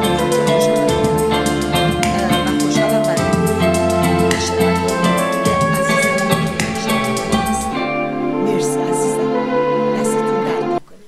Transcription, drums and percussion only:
0.03 high conga, shaker
0.19 closed hi-hat, shaker
0.32 closed hi-hat, shaker
0.47 closed hi-hat, high conga, shaker
0.61 shaker
0.76 closed hi-hat, shaker
0.89 kick, closed hi-hat, shaker
1.04 closed hi-hat, high conga, low conga, shaker
1.18 shaker
1.34 shaker
1.46 closed hi-hat, high conga, shaker
1.62 closed hi-hat, shaker
1.73 low conga, shaker
1.88 kick, high conga, shaker
2.03 finger snap, kick, closed hi-hat, shaker
2.19 closed hi-hat, shaker
2.31 high conga, shaker
2.47 closed hi-hat, shaker
2.60 closed hi-hat, shaker
2.75 closed hi-hat, high conga, shaker
2.89 shaker
3.04 closed hi-hat, shaker
3.17 kick, closed hi-hat, shaker
3.33 closed hi-hat, high conga, low conga, shaker
3.47 shaker
3.62 shaker
3.74 closed hi-hat, high conga, shaker
3.90 closed hi-hat, shaker
4.03 low conga, shaker
4.19 high conga, shaker
4.31 finger snap, kick, closed hi-hat, shaker
4.47 closed hi-hat, shaker
4.60 high conga, shaker
4.76 closed hi-hat, shaker
4.88 closed hi-hat, shaker
5.04 closed hi-hat, high conga, shaker
5.18 shaker
5.32 closed hi-hat, shaker
5.45 kick, closed hi-hat, shaker
5.61 closed hi-hat, high conga, low conga, shaker
5.75 shaker
5.90 shaker
6.02 closed hi-hat, high conga, shaker
6.18 closed hi-hat, shaker
6.32 low conga, shaker
6.47 kick, closed hi-hat, high conga, shaker
6.60 finger snap, kick, closed hi-hat, shaker
6.75 closed hi-hat, shaker
6.89 high conga, shaker
7.04 closed hi-hat, shaker
7.17 closed hi-hat, shaker
7.32 closed hi-hat, high conga, shaker
7.46 shaker
7.61 closed hi-hat, shaker

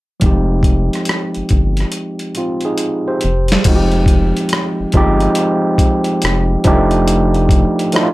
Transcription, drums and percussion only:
0.21 kick, closed hi-hat
0.63 kick, closed hi-hat
0.93 cross-stick, closed hi-hat
1.05 cross-stick, closed hi-hat
1.35 closed hi-hat
1.49 kick, closed hi-hat
1.77 cross-stick, closed hi-hat
1.92 closed hi-hat
2.19 closed hi-hat
2.35 closed hi-hat
2.61 closed hi-hat
2.78 closed hi-hat
3.21 closed hi-hat
3.48 snare, closed hi-hat
3.64 kick, closed hi-hat, crash
3.92 closed hi-hat
4.06 kick, closed hi-hat
4.37 closed hi-hat
4.49 closed hi-hat
4.53 cross-stick
4.92 kick, closed hi-hat
5.20 closed hi-hat
5.35 closed hi-hat
5.78 kick, closed hi-hat
6.04 closed hi-hat
6.22 cross-stick, closed hi-hat
6.64 kick, closed hi-hat
6.91 closed hi-hat
7.08 closed hi-hat
7.34 closed hi-hat
7.49 kick, closed hi-hat
7.79 closed hi-hat
7.92 closed hi-hat
7.96 cross-stick

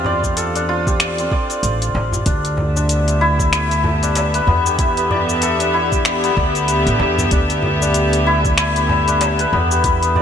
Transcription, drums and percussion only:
0.05 darbuka ka, darbuka dum
0.24 kick, cabasa
0.37 closed hi-hat, cabasa
0.56 closed hi-hat, cabasa
0.68 darbuka ka
0.87 kick, darbuka tek, cabasa
1.00 finger snap, closed hi-hat, cabasa
1.18 closed hi-hat, cabasa
1.32 kick
1.50 closed hi-hat, cabasa
1.63 closed hi-hat, cabasa
1.82 closed hi-hat, cabasa
1.94 darbuka ka, darbuka tek
2.12 darbuka dum, cabasa
2.26 kick, closed hi-hat, cabasa
2.45 closed hi-hat, cabasa
2.57 darbuka ka, darbuka dum
2.77 cabasa
2.89 closed hi-hat, cabasa
3.08 closed hi-hat, cabasa
3.39 kick, darbuka tek, cabasa
3.53 finger snap, closed hi-hat, cabasa
3.71 closed hi-hat, darbuka ka, cabasa
3.84 darbuka ka, darbuka tek, darbuka dum
4.03 closed hi-hat, cabasa
4.15 closed hi-hat, darbuka tek, cabasa
4.34 closed hi-hat, cabasa
4.47 darbuka tek, darbuka dum
4.66 cabasa
4.79 kick, closed hi-hat, cabasa
4.97 closed hi-hat, cabasa
5.10 darbuka ka, darbuka dum
5.29 cabasa
5.42 closed hi-hat, cabasa
5.60 closed hi-hat, cabasa
5.75 darbuka ka
5.92 kick, cabasa
6.05 finger snap, closed hi-hat, cabasa
6.24 closed hi-hat, cabasa
6.37 kick
6.55 closed hi-hat, cabasa
6.68 closed hi-hat, cabasa
6.87 closed hi-hat, cabasa
7.00 darbuka ka, darbuka tek
7.18 darbuka dum, cabasa
7.31 kick, closed hi-hat, cabasa
7.50 closed hi-hat, cabasa
7.62 darbuka ka, darbuka dum
7.82 cabasa
7.94 closed hi-hat, cabasa
8.13 closed hi-hat, cabasa
8.45 kick, darbuka tek, cabasa
8.58 finger snap, closed hi-hat, cabasa
8.76 closed hi-hat, darbuka ka, cabasa
8.89 darbuka ka, darbuka tek, darbuka dum
9.08 closed hi-hat, cabasa
9.21 closed hi-hat, darbuka tek, cabasa
9.39 closed hi-hat, cabasa
9.53 darbuka tek, darbuka dum
9.71 cabasa
9.84 kick, closed hi-hat, cabasa
10.03 closed hi-hat, cabasa
10.15 darbuka ka, darbuka dum

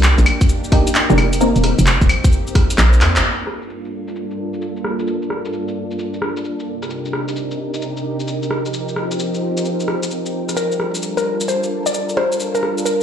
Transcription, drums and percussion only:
0.03 clap, cabasa
0.18 closed hi-hat, cabasa
0.26 open hi-hat, claves
0.41 kick, closed hi-hat, cabasa
0.49 cabasa
0.64 cabasa
0.72 kick, open hi-hat
0.87 closed hi-hat, cabasa
0.95 clap, cabasa
1.10 cabasa
1.18 cross-stick, open hi-hat, claves
1.33 closed hi-hat, cabasa
1.41 cabasa
1.56 closed hi-hat, cabasa
1.64 cross-stick, open hi-hat
1.79 closed hi-hat, cabasa
1.87 clap, cabasa
2.01 kick, closed hi-hat, cabasa
2.09 open hi-hat, claves
2.24 kick, closed hi-hat, cabasa
2.32 cabasa
2.47 cabasa
2.55 kick, cross-stick, open hi-hat
2.70 closed hi-hat, cabasa
2.78 clap, cabasa
2.93 cabasa
3.01 clap, open hi-hat
3.16 clap, closed hi-hat, cabasa
3.24 crash, cabasa
3.39 cabasa
3.47 cross-stick
3.62 cabasa
3.70 cabasa
3.85 cabasa
4.08 cabasa
4.16 cabasa
4.31 cabasa
4.54 cabasa
4.62 cabasa
4.77 cabasa
4.84 cross-stick
4.99 cabasa
5.07 cabasa
5.22 cabasa
5.30 cross-stick
5.45 cabasa
5.53 cabasa
5.68 cabasa
5.91 cabasa
5.99 cabasa
6.14 cabasa
6.22 cross-stick
6.37 cabasa
6.45 cabasa
6.60 cabasa
6.83 cross-stick, cabasa
6.90 cabasa
7.05 cabasa
7.13 cross-stick
7.28 cabasa
7.36 cabasa
7.51 cabasa
7.74 cabasa
7.82 cabasa
7.97 cabasa
8.20 cabasa
8.28 cabasa
8.43 cabasa
8.51 cross-stick
8.66 cabasa
8.73 cabasa
8.88 cabasa
8.96 cross-stick
9.11 cabasa
9.19 cabasa
9.34 cabasa
9.57 cabasa
9.65 cabasa
9.80 cabasa
9.88 cross-stick
10.03 cabasa
10.11 cabasa
10.26 cabasa
10.49 cross-stick, cabasa
10.57 cabasa
10.72 cabasa
10.80 cross-stick
10.95 cabasa
11.03 cabasa
11.18 cabasa
11.40 cabasa
11.48 cabasa
11.63 cabasa
11.86 cabasa
11.94 cabasa
12.09 cabasa
12.17 cross-stick
12.32 cabasa
12.40 cabasa
12.55 cabasa
12.63 cross-stick
12.78 cabasa
12.86 cabasa

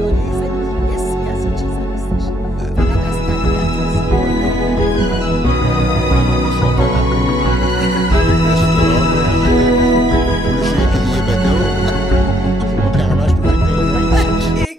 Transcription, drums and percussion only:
0.11 taiko
0.78 taiko
1.45 taiko
2.11 taiko
2.78 taiko
2.94 taiko low-mid
3.28 taiko low-mid
3.44 taiko
3.94 taiko low-mid
4.11 taiko
4.77 taiko
5.44 taiko
5.61 taiko low-mid
5.95 taiko low-mid
6.11 taiko
6.61 taiko low-mid
6.78 taiko
7.44 taiko
8.11 taiko
8.28 taiko low-mid
8.61 taiko low-mid
8.78 taiko
9.28 taiko low-mid
9.45 taiko
10.11 taiko
10.78 taiko
10.95 taiko low-mid
11.28 taiko low-mid
11.45 taiko
11.95 taiko low-mid
12.11 taiko
12.78 taiko low-mid
12.94 taiko mid
13.11 taiko mid
13.27 taiko low
13.44 taiko
13.61 taiko low-mid
13.94 taiko low-mid
14.11 taiko
14.61 taiko low-mid

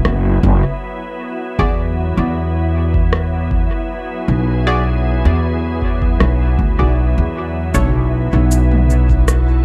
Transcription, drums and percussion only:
0.05 cross-stick
0.43 kick
1.59 kick
2.94 kick
3.13 cross-stick
3.51 kick
5.82 kick
6.02 kick
6.20 cross-stick
6.59 kick
7.74 kick, mid tom, cabasa
8.51 cabasa
8.71 mid tom
8.90 cabasa
9.10 kick
9.28 cross-stick, cabasa

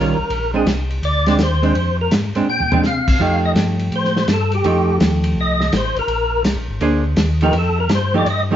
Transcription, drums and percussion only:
0.30 ride
0.67 snare, hi-hat pedal, ride
0.90 ride
1.03 ride
1.26 snare, ride
1.39 snare, hi-hat pedal, ride
1.63 ride
1.75 ride
2.11 snare, hi-hat pedal, ride
2.35 ride
2.60 floor tom
2.72 floor tom
2.83 snare, hi-hat pedal
3.08 kick, crash
3.56 snare, hi-hat pedal, ride
3.79 ride
3.92 ride
4.04 snare
4.16 snare
4.28 snare, hi-hat pedal, ride
4.52 ride
4.64 ride
5.00 snare, hi-hat pedal, ride
5.24 ride
5.60 snare
5.72 snare, hi-hat pedal, ride
5.96 ride
6.08 ride
6.44 snare, hi-hat pedal, ride
6.81 ride
7.16 snare, hi-hat pedal, ride
7.41 ride
7.53 ride
7.89 snare, hi-hat pedal, ride
8.26 ride

